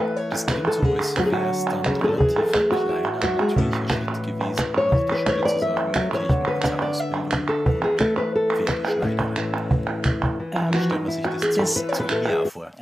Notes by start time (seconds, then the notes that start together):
Already playing: E3 A3 A4
0.00 B4
0.16 C#5
0.48 B4, cajon slap, clap
0.65 A4, cajon slap, clap
0.83 D3 G#4, cajon bass
1.16 F#3 F#4, cajon slap, clap
1.26 G#4
1.32 F#4
1.84 C#3, cajon slap, clap
2.04 D3 G#4
2.09 A4
2.18 E3 G#4, cajon bass
2.38 A4
2.54 A3 G#4, cajon slap, clap
2.72 F#4
2.89 E4
3.22 F#3 F#4, cajon slap, clap
3.39 G#3 G#4, cajon slap
3.56 A2 E3 C#4 F#4 A4, cajon bass
3.90 E3 B4, cajon slap, clap
4.08 clap
4.58 cajon slap, clap
4.76 C#5, cajon slap
4.92 E3, cajon bass
5.12 B4
5.26 A3 C#5, cajon slap, clap
5.45 D5
5.62 E5
5.94 F#3, cajon slap, clap
6.12 E3 C#5, cajon slap
6.29 D3, cajon bass
6.47 B4
6.61 D4 C#5, cajon slap, clap
6.82 D5
7.00 E5
7.31 cajon slap, clap
7.49 A4
7.65 E3, cajon bass
7.84 G#4
7.99 A3 A4, cajon slap, clap
8.17 B4
8.35 A4
8.67 B4, cajon slap, clap
8.85 G#4, clap
9.02 A2 E3 C#4 E4 A4, cajon slap
9.19 cajon slap
9.36 E3, clap
9.71 cajon bass
10.04 cajon bass, clap
10.23 cajon bass
10.40 E3
10.73 E3 F#4, clap
10.91 D#4
11.08 E4
11.25 F#4
11.42 G#4, clap
11.59 A4
11.76 E3 B4
11.89 C#5
12.00 B4
12.09 E4 A4, clap
12.26 G#4, clap
12.45 F#4